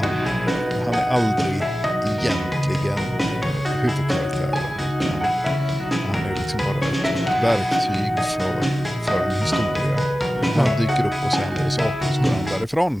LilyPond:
<<
  \new Staff \with { instrumentName = "Upright piano" } { \time 4/4 \key cis \dorian \tempo 4 = 133 r4 b'4 fis''4. e''8 | dis''2. r4 | r4 cis''4 gis''4. fis''8 | e''2. r8 e''8 |
fis''4 fis''4 dis''2 | dis''4 dis''4 b'4. e''8 | fis''4 gis''4 e''2 | }
  \new Staff \with { instrumentName = "Clean electric guitar" } { \time 4/4 \key cis \dorian <dis' fis'>8 <e' gis'>8 <dis' fis'>4 <dis' gis'>8 <dis' fis'>4 <e' gis'>8 | <dis' fis'>8. <fis' ais'>16 <fis' b'>8 <gis' b'>4 <fis' ais'>8 <fis' b'>8 <gis' cis''>8 | <dis' fis'>8 <e' gis'>8 <dis' fis'>4 <e' gis'>8 <dis' fis'>4 <e' gis'>8 | <cis' e'>8. <dis' fis'>16 <e' gis'>8 <fis' ais'>4 <gis' b'>8 <gis' cis''>8 <fis' ais'>8 |
<dis' fis'>8 <e' gis'>8 <dis' fis'>4 <dis' gis'>8 <dis' fis'>4 <e' gis'>8 | <dis' fis'>8. <fis' ais'>16 <fis' b'>8 <gis' b'>4 <fis' ais'>8 <fis' b'>8 <gis' cis''>8 | <dis' fis'>8 <e' gis'>8 <dis' fis'>4 <e' gis'>8 <dis fis'>4 <e' gis'>8 | }
  \new Staff \with { instrumentName = "Picked electric bass" } { \clef bass \time 4/4 \key cis \dorian b,,8 b,,4 ais,,8. r16 b,,8 cis,8 ais,,8 | b,,8. dis,8. cis,4 b,,4 cis,8~ | cis,8 cis,4 cis,8. r16 cis,8 dis,8 b,,8 | cis,8. b,,8. dis,4 cis,4 ais,,8 |
b,,8 b,,4 ais,,8. r16 b,,8 cis,8 ais,,8 | b,,8. dis,8. cis,4 b,,4 cis,8~ | cis,8 cis,4 cis,8. r16 cis,8 dis,8 b,,8 | }
  \new DrumStaff \with { instrumentName = "Drums" } \drummode { \time 4/4 <cymc bd>8 hh8 <hh sn>8 <hh bd>8 <hh bd>8 hh8 <hh sn>8 hho8 | <hh bd>8 <hh bd>8 <hh sn>8 <hh bd>8 <hh bd>8 <hh bd>8 <hh sn>8 <hho bd>8 | hh8 hh8 <hh sn>8 <hh bd>8 <hh bd>8 hh8 <hh sn>8 hho8 | <hh bd>8 <hh bd>8 <hh sn>8 <hh bd>8 <hh bd>8 <hh bd>8 sn16 sn16 sn16 sn16 |
<cymc bd>8 <hho hhp>8 <hho hhp sn>8 <hho hhp bd>8 <hho hhp bd>8 <hho hhp>8 <hho hhp sn>8 <hho hhp>8 | <hho hhp bd>8 <hho hhp>8 <hho hhp sn>8 <hho hhp bd>8 <hho hhp bd>8 <hho hhp bd>8 <hho hhp sn>8 <hho hhp bd>8 | <hho hhp>8 <hho hhp>8 <hho hhp sn>8 <hho hhp bd>8 <hho hhp bd>8 <hho hhp>8 <hho hhp sn>8 <hho hhp>8 | }
>>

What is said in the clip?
Han, eh, han är aldrig egentligen eh, huvudkaraktären utan han är liksom bara ett, ett verktyg för, för en historia. Eh, han Ja. dyker upp och så händer det saker och så går Mm. han därifrån.